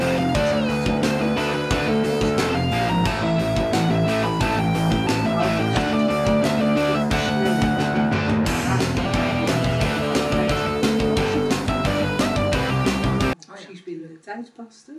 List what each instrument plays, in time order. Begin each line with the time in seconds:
Already playing: lead electric guitar C5
0.00 picked electric bass F1, distorted electric guitar F2 C3 F3, open hi-hat
0.17 picked electric bass F1, distorted electric guitar F2 C3, lead electric guitar F5
0.34 picked electric bass D2, distorted electric guitar D3 A3 D4, lead electric guitar D5, kick, open hi-hat
0.52 distorted electric guitar D3 A3, lead electric guitar B4
0.69 picked electric bass D2, distorted electric guitar D3 A3, open hi-hat
0.86 picked electric bass D2, distorted electric guitar D3 A3, kick
1.03 picked electric bass D2, distorted electric guitar D3 A3, lead electric guitar C5, snare, open hi-hat
1.19 picked electric bass D2, distorted electric guitar D3 A3, lead electric guitar B4
1.36 picked electric bass D2, distorted electric guitar D3 A3 D4, lead electric guitar B4, open hi-hat
1.53 distorted electric guitar D3 A3, lead electric guitar B4
1.70 picked electric bass D2, distorted electric guitar D3 A3 D4, lead electric guitar B4, kick, open hi-hat
1.88 picked electric bass D2, distorted electric guitar D3 A3, lead electric guitar A4
2.04 picked electric bass D2, distorted electric guitar D3 A3, open hi-hat
2.21 picked electric bass D2, distorted electric guitar D3 A3, kick
2.38 picked electric bass F1, distorted electric guitar F2 C3 F3, snare, open hi-hat
2.54 distorted electric guitar F2 C3, lead electric guitar F5
2.71 picked electric bass A#1, distorted electric guitar A#2 F3 A#3, open hi-hat
2.89 picked electric bass G#1, distorted electric guitar A#2 F3, lead electric guitar A#5
3.05 picked electric bass A1, distorted electric guitar A2 E3 A3, lead electric guitar A5, kick, crash
3.22 distorted electric guitar A2 E3, lead electric guitar E5
3.38 picked electric bass A1, distorted electric guitar A2 E3, open hi-hat
3.56 picked electric bass A1, distorted electric guitar A2 E3, kick
3.73 picked electric bass A1, distorted electric guitar A2 E3, lead electric guitar F#5, snare, open hi-hat
3.89 picked electric bass A1, distorted electric guitar A2 E3, lead electric guitar E5
4.07 picked electric bass A1, distorted electric guitar A2 E3 A3, open hi-hat
4.24 distorted electric guitar A2 E3, lead electric guitar B5
4.40 picked electric bass A1, distorted electric guitar A2 E3 A3, lead electric guitar A5, kick, open hi-hat
4.57 picked electric bass A1, distorted electric guitar A2 E3, lead electric guitar G5
4.75 picked electric bass A1, distorted electric guitar A2 E3, open hi-hat
4.90 picked electric bass A1, distorted electric guitar A2 E3, kick
5.07 picked electric bass A1, distorted electric guitar A2 E3, lead electric guitar A5, snare, open hi-hat
5.25 distorted electric guitar A2 E3, lead electric guitar E5
5.40 picked electric bass A1, distorted electric guitar A2 E3 A3, open hi-hat
5.59 picked electric bass A1, distorted electric guitar A2 E3, lead electric guitar G5
5.73 picked electric bass D2, distorted electric guitar D3 A3 D4, lead electric guitar F#5, kick, open hi-hat
5.91 distorted electric guitar D3 A3, lead electric guitar D5
6.08 picked electric bass D2, distorted electric guitar D3 A3, open hi-hat
6.25 picked electric bass D2, distorted electric guitar D3 A3, kick
6.42 picked electric bass D2, distorted electric guitar D3 A3, lead electric guitar E5, snare, open hi-hat
6.58 picked electric bass D2, distorted electric guitar D3 A3, lead electric guitar D5
6.76 picked electric bass D2, distorted electric guitar D3 A3 D4, open hi-hat
6.92 distorted electric guitar D3 A3, lead electric guitar E5
7.11 picked electric bass D2, distorted electric guitar D3 A3 D4, lead electric guitar F#5, kick, open hi-hat
7.27 picked electric bass D2, distorted electric guitar D3 A3
7.44 picked electric bass D2, distorted electric guitar D3 A3, open hi-hat
7.62 picked electric bass D2, distorted electric guitar D3 A3, kick
7.77 picked electric bass D2, distorted electric guitar D3 A3, snare
7.95 distorted electric guitar D3 A3, high tom
8.12 picked electric bass D2, distorted electric guitar D3 A3 D4, mid tom
8.29 picked electric bass D#2, distorted electric guitar D3 A3, floor tom
8.45 picked electric bass E1, distorted electric guitar E2 B2 E3, kick, crash
8.62 picked electric bass E1, distorted electric guitar E2 B2
8.79 picked electric bass E1, distorted electric guitar E2 B2, snare, open hi-hat
8.96 picked electric bass E1, distorted electric guitar E2 B2, lead electric guitar D5 G5, kick
9.13 picked electric bass E1, distorted electric guitar E2 B2 E3, lead electric guitar D5 G5, kick, open hi-hat
9.30 picked electric bass E1, distorted electric guitar E2 B2, lead electric guitar D5 G5
9.46 picked electric bass E1, distorted electric guitar E2 B2, lead electric guitar B4 E5, snare, open hi-hat
9.63 picked electric bass E1, distorted electric guitar E2 B2, lead electric guitar B4 E5, kick
9.80 picked electric bass D2, distorted electric guitar D3 A3 D4, lead electric guitar B4, kick, open hi-hat
9.84 lead electric guitar E5
9.97 picked electric bass D2, distorted electric guitar D3 A3, lead electric guitar A4
10.02 lead electric guitar D5
10.14 picked electric bass D2, distorted electric guitar D3 A3, lead electric guitar A4 D5, snare, open hi-hat
10.31 picked electric bass D2, distorted electric guitar D3 A3, lead electric guitar A4 D5, kick
10.48 picked electric bass D2, distorted electric guitar D3 A3 D4, lead electric guitar A4, kick, open hi-hat
10.65 picked electric bass D2, distorted electric guitar D3 A3
10.83 picked electric bass D2, distorted electric guitar D3 A3, snare, open hi-hat
10.99 picked electric bass D2, distorted electric guitar D3 A3, kick
11.16 picked electric bass G1, distorted electric guitar G2 D3 G3, kick, open hi-hat
11.34 picked electric bass G1, distorted electric guitar G2 D3
11.50 picked electric bass G1, distorted electric guitar G2 D3, snare, open hi-hat
11.68 picked electric bass G1, distorted electric guitar G2 D3, lead electric guitar E5, kick
11.84 picked electric bass G1, distorted electric guitar G2 D3 G3, lead electric guitar D5, kick, open hi-hat
12.01 picked electric bass G1, distorted electric guitar G2 D3, lead electric guitar B4
12.19 picked electric bass G1, distorted electric guitar G2 D3, lead electric guitar E5, snare, open hi-hat
12.34 picked electric bass G1, distorted electric guitar G2 D3, lead electric guitar D5, kick
12.52 picked electric bass C2, distorted electric guitar C3 G3 C4, lead electric guitar B4, kick, open hi-hat
12.69 picked electric bass C2, distorted electric guitar C3 G3, lead electric guitar G4
12.84 picked electric bass C2, distorted electric guitar C3 G3, snare, open hi-hat
13.03 picked electric bass C2, distorted electric guitar C3 G3, kick
13.20 picked electric bass C2, distorted electric guitar C3 G3 C4, kick, open hi-hat